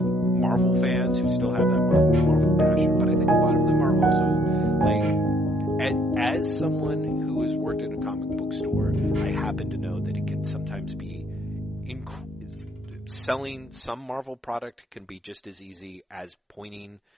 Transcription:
grand piano
Already playing: B2 F#3 B3 D#4 B4
0.04 B3
0.22 F#3
0.39 B2
0.56 F#3
0.73 B3
0.90 F#3
1.07 B3
1.24 B2
1.42 B3
1.58 F#3 B4
1.76 B2
1.91 D#2 F#4 C#5
2.09 A#2
2.26 D#3
2.43 F#3
2.59 A#3 D#5
2.77 D#3
2.95 F#3
3.13 A#3
3.28 A#2 D#5 G#5
3.50 D#4
3.68 D#3
3.86 F#3
4.02 A#3 F#5
4.25 D#3
4.43 F#3
4.63 A#3
4.81 G#2 C5 G#5
5.03 D#3
5.25 C4
5.45 D#4
5.67 G#4
5.89 C4
6.12 D#4
6.35 G#4
6.59 D#3
6.83 G#4
7.08 C4
7.36 D#4
7.67 G#4
7.97 C4
8.30 D#4
8.60 G#4
8.72 G#1
8.80 D#2
8.88 C3
8.96 G#3
9.03 D#4
9.11 G#4

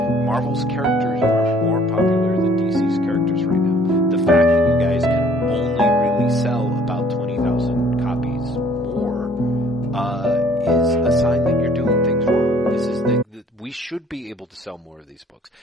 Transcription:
grand piano
Already playing: E2 B2 D3 G#3 B3 G#4 D5 E5 G#5
0.08 B2
0.46 D3
0.84 B3 F#5
1.22 A2 C#5 E5
1.61 E3
1.98 F#3 F#4 C#5
2.38 E4
2.75 C#4
3.12 E3
3.50 F#3
3.89 E4
4.26 E2 G#4 D5
4.66 B2
5.03 D3 E5
5.41 B3
5.79 G#3 D5 G#5
6.18 B2
6.58 D3
6.98 B3
7.38 B1
7.76 B2
8.17 D3
8.55 B3
8.96 G#3
9.39 B2
9.81 D3
10.24 B3 D5
10.66 E2 G#4 B4 E5
11.06 B2 D5
11.45 E3 C#5
11.85 G#3 B4
12.26 B3 F#4 G#4 C#5
12.66 G#3 C#5
13.05 B2 B4

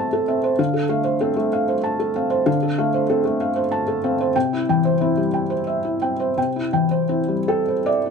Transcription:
felt piano
Already playing: C3 A3 C4 A4 C5 E5 A5
0.13 A4
0.28 C4 E5
0.44 C5
0.59 D3 F5
0.74 A4
0.89 A3 F5
1.04 C5
1.21 C4 A4
1.37 A3
1.53 F5
1.69 C5
1.84 A5
1.99 A4
2.16 C4 F5
2.30 C5
2.46 D3 F5
2.63 A4
2.78 A3 F5
2.94 C5
3.10 C4 A4
3.25 A3
3.41 F5
3.56 C5
3.72 A5
3.88 A4
4.04 C4 F5
4.21 C5
4.36 C3 G5
4.53 E4
4.69 E3 G5
4.85 C5
5.01 C4 E4
5.17 G3
5.34 G5
5.50 C5
5.67 E5
5.85 E4
6.02 C4 G5
6.20 C5
6.38 C3 G5
6.56 E4
6.73 E3 G5
6.91 C5
7.09 C4 E4
7.28 G3
7.48 A4 G5
7.68 C5
7.86 D5 E5
8.06 E4

